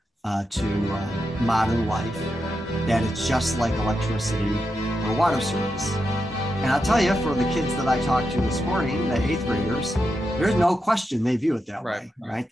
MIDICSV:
0, 0, Header, 1, 8, 480
1, 0, Start_track
1, 0, Key_signature, 1, "minor"
1, 0, Tempo, 521739
1, 520, Time_signature, 3, 2, 24, 8
1, 9790, End_track
2, 0, Start_track
2, 0, Title_t, "Violin section"
2, 0, Program_c, 0, 48
2, 522, Note_on_c, 0, 71, 45
2, 738, Note_off_c, 0, 71, 0
2, 749, Note_on_c, 0, 71, 33
2, 978, Note_off_c, 0, 71, 0
2, 989, Note_on_c, 0, 71, 40
2, 1224, Note_off_c, 0, 71, 0
2, 1235, Note_on_c, 0, 71, 41
2, 1467, Note_off_c, 0, 71, 0
2, 1478, Note_on_c, 0, 71, 43
2, 1701, Note_off_c, 0, 71, 0
2, 1712, Note_on_c, 0, 71, 36
2, 1947, Note_off_c, 0, 71, 0
2, 1958, Note_on_c, 0, 71, 51
2, 2180, Note_off_c, 0, 71, 0
2, 2191, Note_on_c, 0, 71, 39
2, 2430, Note_off_c, 0, 71, 0
2, 2440, Note_on_c, 0, 71, 47
2, 2675, Note_off_c, 0, 71, 0
2, 2685, Note_on_c, 0, 71, 39
2, 2917, Note_off_c, 0, 71, 0
2, 2931, Note_on_c, 0, 71, 42
2, 3152, Note_off_c, 0, 71, 0
2, 3163, Note_on_c, 0, 71, 41
2, 3396, Note_off_c, 0, 71, 0
2, 3413, Note_on_c, 0, 72, 53
2, 3639, Note_off_c, 0, 72, 0
2, 3650, Note_on_c, 0, 72, 45
2, 3880, Note_off_c, 0, 72, 0
2, 3904, Note_on_c, 0, 72, 45
2, 4127, Note_off_c, 0, 72, 0
2, 4149, Note_on_c, 0, 72, 48
2, 4359, Note_off_c, 0, 72, 0
2, 4370, Note_on_c, 0, 72, 50
2, 4600, Note_off_c, 0, 72, 0
2, 4617, Note_on_c, 0, 72, 47
2, 4843, Note_off_c, 0, 72, 0
2, 4851, Note_on_c, 0, 71, 56
2, 5076, Note_off_c, 0, 71, 0
2, 5087, Note_on_c, 0, 71, 49
2, 5318, Note_off_c, 0, 71, 0
2, 5332, Note_on_c, 0, 71, 51
2, 5554, Note_off_c, 0, 71, 0
2, 5565, Note_on_c, 0, 71, 50
2, 5798, Note_off_c, 0, 71, 0
2, 5813, Note_on_c, 0, 71, 51
2, 6031, Note_off_c, 0, 71, 0
2, 6042, Note_on_c, 0, 71, 47
2, 6276, Note_off_c, 0, 71, 0
2, 6290, Note_on_c, 0, 71, 59
2, 6520, Note_off_c, 0, 71, 0
2, 6530, Note_on_c, 0, 71, 48
2, 6748, Note_off_c, 0, 71, 0
2, 6760, Note_on_c, 0, 71, 54
2, 6992, Note_off_c, 0, 71, 0
2, 7003, Note_on_c, 0, 71, 50
2, 7223, Note_off_c, 0, 71, 0
2, 7235, Note_on_c, 0, 71, 51
2, 7472, Note_off_c, 0, 71, 0
2, 7489, Note_on_c, 0, 71, 44
2, 7720, Note_off_c, 0, 71, 0
2, 7729, Note_on_c, 0, 71, 55
2, 7954, Note_off_c, 0, 71, 0
2, 7965, Note_on_c, 0, 71, 45
2, 8197, Note_off_c, 0, 71, 0
2, 8211, Note_on_c, 0, 71, 54
2, 8441, Note_off_c, 0, 71, 0
2, 8450, Note_on_c, 0, 71, 47
2, 8680, Note_off_c, 0, 71, 0
2, 8692, Note_on_c, 0, 71, 47
2, 8919, Note_off_c, 0, 71, 0
2, 8930, Note_on_c, 0, 71, 43
2, 9160, Note_off_c, 0, 71, 0
2, 9180, Note_on_c, 0, 72, 50
2, 9397, Note_off_c, 0, 72, 0
2, 9408, Note_on_c, 0, 72, 41
2, 9636, Note_off_c, 0, 72, 0
2, 9647, Note_on_c, 0, 72, 46
2, 9790, Note_off_c, 0, 72, 0
2, 9790, End_track
3, 0, Start_track
3, 0, Title_t, "Violin section"
3, 0, Program_c, 1, 48
3, 514, Note_on_c, 1, 64, 42
3, 752, Note_off_c, 1, 64, 0
3, 771, Note_on_c, 1, 64, 38
3, 989, Note_off_c, 1, 64, 0
3, 1000, Note_on_c, 1, 64, 38
3, 1235, Note_off_c, 1, 64, 0
3, 1249, Note_on_c, 1, 64, 41
3, 1472, Note_off_c, 1, 64, 0
3, 1483, Note_on_c, 1, 64, 44
3, 1716, Note_off_c, 1, 64, 0
3, 1737, Note_on_c, 1, 64, 43
3, 1963, Note_off_c, 1, 64, 0
3, 1977, Note_on_c, 1, 64, 43
3, 2203, Note_off_c, 1, 64, 0
3, 2216, Note_on_c, 1, 64, 37
3, 2443, Note_off_c, 1, 64, 0
3, 2458, Note_on_c, 1, 64, 41
3, 2684, Note_off_c, 1, 64, 0
3, 2698, Note_on_c, 1, 64, 47
3, 2924, Note_off_c, 1, 64, 0
3, 2937, Note_on_c, 1, 64, 46
3, 3151, Note_off_c, 1, 64, 0
3, 3162, Note_on_c, 1, 64, 45
3, 3387, Note_off_c, 1, 64, 0
3, 3398, Note_on_c, 1, 64, 47
3, 3623, Note_off_c, 1, 64, 0
3, 3634, Note_on_c, 1, 64, 42
3, 3857, Note_off_c, 1, 64, 0
3, 3868, Note_on_c, 1, 64, 46
3, 4095, Note_off_c, 1, 64, 0
3, 4107, Note_on_c, 1, 64, 51
3, 4335, Note_off_c, 1, 64, 0
3, 4346, Note_on_c, 1, 64, 48
3, 4571, Note_off_c, 1, 64, 0
3, 4582, Note_on_c, 1, 64, 47
3, 4826, Note_off_c, 1, 64, 0
3, 4831, Note_on_c, 1, 67, 52
3, 5049, Note_off_c, 1, 67, 0
3, 5060, Note_on_c, 1, 67, 48
3, 5290, Note_off_c, 1, 67, 0
3, 5301, Note_on_c, 1, 67, 46
3, 5533, Note_off_c, 1, 67, 0
3, 5544, Note_on_c, 1, 67, 53
3, 5770, Note_off_c, 1, 67, 0
3, 5781, Note_on_c, 1, 67, 52
3, 6018, Note_off_c, 1, 67, 0
3, 6029, Note_on_c, 1, 67, 48
3, 6250, Note_off_c, 1, 67, 0
3, 6261, Note_on_c, 1, 67, 51
3, 6489, Note_off_c, 1, 67, 0
3, 6500, Note_on_c, 1, 67, 46
3, 6745, Note_off_c, 1, 67, 0
3, 6756, Note_on_c, 1, 67, 49
3, 6987, Note_off_c, 1, 67, 0
3, 6998, Note_on_c, 1, 67, 55
3, 7230, Note_off_c, 1, 67, 0
3, 7241, Note_on_c, 1, 67, 50
3, 7475, Note_off_c, 1, 67, 0
3, 7485, Note_on_c, 1, 67, 53
3, 7703, Note_off_c, 1, 67, 0
3, 7714, Note_on_c, 1, 67, 49
3, 7938, Note_off_c, 1, 67, 0
3, 7949, Note_on_c, 1, 67, 50
3, 8169, Note_off_c, 1, 67, 0
3, 8180, Note_on_c, 1, 67, 42
3, 8417, Note_off_c, 1, 67, 0
3, 8428, Note_on_c, 1, 67, 51
3, 8660, Note_off_c, 1, 67, 0
3, 8671, Note_on_c, 1, 67, 50
3, 8902, Note_off_c, 1, 67, 0
3, 8913, Note_on_c, 1, 67, 48
3, 9151, Note_off_c, 1, 67, 0
3, 9152, Note_on_c, 1, 69, 44
3, 9388, Note_off_c, 1, 69, 0
3, 9399, Note_on_c, 1, 69, 41
3, 9615, Note_off_c, 1, 69, 0
3, 9626, Note_on_c, 1, 69, 39
3, 9790, Note_off_c, 1, 69, 0
3, 9790, End_track
4, 0, Start_track
4, 0, Title_t, "French horn section"
4, 0, Program_c, 2, 60
4, 531, Note_on_c, 2, 55, 43
4, 533, Note_on_c, 2, 71, 39
4, 695, Note_off_c, 2, 55, 0
4, 695, Note_off_c, 2, 71, 0
4, 1982, Note_on_c, 2, 71, 40
4, 1986, Note_on_c, 2, 55, 46
4, 2141, Note_off_c, 2, 71, 0
4, 2144, Note_off_c, 2, 55, 0
4, 3388, Note_on_c, 2, 72, 50
4, 3396, Note_on_c, 2, 57, 44
4, 3559, Note_off_c, 2, 72, 0
4, 3564, Note_off_c, 2, 57, 0
4, 4836, Note_on_c, 2, 71, 53
4, 4849, Note_on_c, 2, 57, 50
4, 5005, Note_off_c, 2, 71, 0
4, 5013, Note_off_c, 2, 57, 0
4, 6273, Note_on_c, 2, 71, 53
4, 6282, Note_on_c, 2, 55, 55
4, 9119, Note_off_c, 2, 71, 0
4, 9124, Note_off_c, 2, 55, 0
4, 9160, Note_on_c, 2, 72, 47
4, 9164, Note_on_c, 2, 57, 53
4, 9790, Note_off_c, 2, 57, 0
4, 9790, Note_off_c, 2, 72, 0
4, 9790, End_track
5, 0, Start_track
5, 0, Title_t, "Viola section"
5, 0, Program_c, 3, 48
5, 518, Note_on_c, 3, 55, 43
5, 754, Note_off_c, 3, 55, 0
5, 767, Note_on_c, 3, 55, 38
5, 999, Note_off_c, 3, 55, 0
5, 1008, Note_on_c, 3, 55, 40
5, 1229, Note_off_c, 3, 55, 0
5, 1240, Note_on_c, 3, 55, 39
5, 1467, Note_off_c, 3, 55, 0
5, 1478, Note_on_c, 3, 55, 37
5, 1714, Note_off_c, 3, 55, 0
5, 1734, Note_on_c, 3, 55, 35
5, 1962, Note_off_c, 3, 55, 0
5, 1973, Note_on_c, 3, 55, 48
5, 2202, Note_off_c, 3, 55, 0
5, 2213, Note_on_c, 3, 55, 44
5, 2437, Note_off_c, 3, 55, 0
5, 2448, Note_on_c, 3, 55, 39
5, 2676, Note_off_c, 3, 55, 0
5, 2687, Note_on_c, 3, 55, 37
5, 2909, Note_off_c, 3, 55, 0
5, 2920, Note_on_c, 3, 55, 36
5, 3153, Note_off_c, 3, 55, 0
5, 3164, Note_on_c, 3, 55, 42
5, 3397, Note_off_c, 3, 55, 0
5, 3410, Note_on_c, 3, 57, 49
5, 3633, Note_off_c, 3, 57, 0
5, 3644, Note_on_c, 3, 57, 46
5, 3877, Note_off_c, 3, 57, 0
5, 3887, Note_on_c, 3, 57, 47
5, 4119, Note_off_c, 3, 57, 0
5, 4131, Note_on_c, 3, 57, 45
5, 4356, Note_off_c, 3, 57, 0
5, 4367, Note_on_c, 3, 57, 43
5, 4593, Note_off_c, 3, 57, 0
5, 4604, Note_on_c, 3, 57, 44
5, 4837, Note_off_c, 3, 57, 0
5, 4849, Note_on_c, 3, 57, 55
5, 5077, Note_off_c, 3, 57, 0
5, 5088, Note_on_c, 3, 57, 51
5, 5319, Note_off_c, 3, 57, 0
5, 5332, Note_on_c, 3, 57, 50
5, 5555, Note_off_c, 3, 57, 0
5, 5566, Note_on_c, 3, 57, 49
5, 5795, Note_off_c, 3, 57, 0
5, 5806, Note_on_c, 3, 57, 51
5, 6038, Note_off_c, 3, 57, 0
5, 6054, Note_on_c, 3, 57, 51
5, 6282, Note_off_c, 3, 57, 0
5, 6297, Note_on_c, 3, 59, 59
5, 6524, Note_off_c, 3, 59, 0
5, 6537, Note_on_c, 3, 59, 51
5, 6764, Note_off_c, 3, 59, 0
5, 6775, Note_on_c, 3, 59, 46
5, 6996, Note_off_c, 3, 59, 0
5, 7007, Note_on_c, 3, 59, 47
5, 7238, Note_off_c, 3, 59, 0
5, 7251, Note_on_c, 3, 59, 46
5, 7478, Note_off_c, 3, 59, 0
5, 7489, Note_on_c, 3, 59, 45
5, 7719, Note_off_c, 3, 59, 0
5, 7729, Note_on_c, 3, 59, 59
5, 7960, Note_off_c, 3, 59, 0
5, 7969, Note_on_c, 3, 59, 49
5, 8198, Note_off_c, 3, 59, 0
5, 8209, Note_on_c, 3, 59, 49
5, 8435, Note_off_c, 3, 59, 0
5, 8446, Note_on_c, 3, 59, 49
5, 8678, Note_off_c, 3, 59, 0
5, 8689, Note_on_c, 3, 59, 40
5, 8909, Note_off_c, 3, 59, 0
5, 8920, Note_on_c, 3, 59, 43
5, 9155, Note_off_c, 3, 59, 0
5, 9171, Note_on_c, 3, 57, 50
5, 9400, Note_off_c, 3, 57, 0
5, 9410, Note_on_c, 3, 57, 44
5, 9629, Note_off_c, 3, 57, 0
5, 9640, Note_on_c, 3, 57, 46
5, 9790, Note_off_c, 3, 57, 0
5, 9790, End_track
6, 0, Start_track
6, 0, Title_t, "Cello section"
6, 0, Program_c, 4, 48
6, 518, Note_on_c, 4, 40, 54
6, 942, Note_off_c, 4, 40, 0
6, 1001, Note_on_c, 4, 40, 45
6, 1423, Note_off_c, 4, 40, 0
6, 1480, Note_on_c, 4, 40, 47
6, 1903, Note_off_c, 4, 40, 0
6, 1961, Note_on_c, 4, 40, 57
6, 2384, Note_off_c, 4, 40, 0
6, 2447, Note_on_c, 4, 40, 44
6, 2866, Note_off_c, 4, 40, 0
6, 2930, Note_on_c, 4, 40, 48
6, 3348, Note_off_c, 4, 40, 0
6, 3409, Note_on_c, 4, 45, 60
6, 3828, Note_off_c, 4, 45, 0
6, 3893, Note_on_c, 4, 45, 48
6, 4310, Note_off_c, 4, 45, 0
6, 4363, Note_on_c, 4, 45, 56
6, 4784, Note_off_c, 4, 45, 0
6, 4845, Note_on_c, 4, 43, 58
6, 5266, Note_off_c, 4, 43, 0
6, 5323, Note_on_c, 4, 43, 58
6, 5745, Note_off_c, 4, 43, 0
6, 5805, Note_on_c, 4, 43, 62
6, 6226, Note_off_c, 4, 43, 0
6, 6281, Note_on_c, 4, 40, 62
6, 6703, Note_off_c, 4, 40, 0
6, 6763, Note_on_c, 4, 40, 59
6, 7185, Note_off_c, 4, 40, 0
6, 7240, Note_on_c, 4, 40, 55
6, 7663, Note_off_c, 4, 40, 0
6, 7722, Note_on_c, 4, 40, 64
6, 8144, Note_off_c, 4, 40, 0
6, 8199, Note_on_c, 4, 40, 53
6, 8622, Note_off_c, 4, 40, 0
6, 8681, Note_on_c, 4, 40, 55
6, 9103, Note_off_c, 4, 40, 0
6, 9153, Note_on_c, 4, 45, 53
6, 9579, Note_off_c, 4, 45, 0
6, 9635, Note_on_c, 4, 45, 51
6, 9790, Note_off_c, 4, 45, 0
6, 9790, End_track
7, 0, Start_track
7, 0, Title_t, "Double bass section"
7, 0, Program_c, 5, 48
7, 511, Note_on_c, 5, 28, 47
7, 938, Note_off_c, 5, 28, 0
7, 997, Note_on_c, 5, 28, 45
7, 1421, Note_off_c, 5, 28, 0
7, 1480, Note_on_c, 5, 28, 46
7, 1903, Note_off_c, 5, 28, 0
7, 1959, Note_on_c, 5, 28, 59
7, 2383, Note_off_c, 5, 28, 0
7, 2449, Note_on_c, 5, 28, 51
7, 2868, Note_off_c, 5, 28, 0
7, 2923, Note_on_c, 5, 28, 50
7, 3345, Note_off_c, 5, 28, 0
7, 3411, Note_on_c, 5, 33, 60
7, 3829, Note_off_c, 5, 33, 0
7, 3892, Note_on_c, 5, 33, 54
7, 4309, Note_off_c, 5, 33, 0
7, 4373, Note_on_c, 5, 33, 54
7, 4790, Note_off_c, 5, 33, 0
7, 4841, Note_on_c, 5, 31, 66
7, 5264, Note_off_c, 5, 31, 0
7, 5323, Note_on_c, 5, 31, 60
7, 5744, Note_off_c, 5, 31, 0
7, 5802, Note_on_c, 5, 31, 54
7, 6224, Note_off_c, 5, 31, 0
7, 6277, Note_on_c, 5, 28, 62
7, 6701, Note_off_c, 5, 28, 0
7, 6767, Note_on_c, 5, 28, 59
7, 7187, Note_off_c, 5, 28, 0
7, 7239, Note_on_c, 5, 28, 59
7, 7662, Note_off_c, 5, 28, 0
7, 7722, Note_on_c, 5, 28, 66
7, 8144, Note_off_c, 5, 28, 0
7, 8197, Note_on_c, 5, 28, 62
7, 8622, Note_off_c, 5, 28, 0
7, 8681, Note_on_c, 5, 28, 52
7, 9103, Note_off_c, 5, 28, 0
7, 9153, Note_on_c, 5, 33, 58
7, 9580, Note_off_c, 5, 33, 0
7, 9632, Note_on_c, 5, 33, 53
7, 9790, Note_off_c, 5, 33, 0
7, 9790, End_track
8, 0, Start_track
8, 0, Title_t, "Taiko and cinematic ensemble drums"
8, 519, Note_on_c, 9, 41, 55
8, 611, Note_off_c, 9, 41, 0
8, 1238, Note_on_c, 9, 41, 34
8, 1330, Note_off_c, 9, 41, 0
8, 3404, Note_on_c, 9, 41, 55
8, 3496, Note_off_c, 9, 41, 0
8, 6273, Note_on_c, 9, 41, 62
8, 6365, Note_off_c, 9, 41, 0
8, 7713, Note_on_c, 9, 41, 90
8, 7805, Note_off_c, 9, 41, 0
8, 8443, Note_on_c, 9, 41, 71
8, 8535, Note_off_c, 9, 41, 0
8, 9159, Note_on_c, 9, 41, 80
8, 9251, Note_off_c, 9, 41, 0
8, 9790, End_track
0, 0, End_of_file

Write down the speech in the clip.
uh, to um, modern life that it's just like electricity or water service. And I'll tell you, for the kids that I talked to this morning, the eighth graders, there's no question they view it that Right, way, right, right?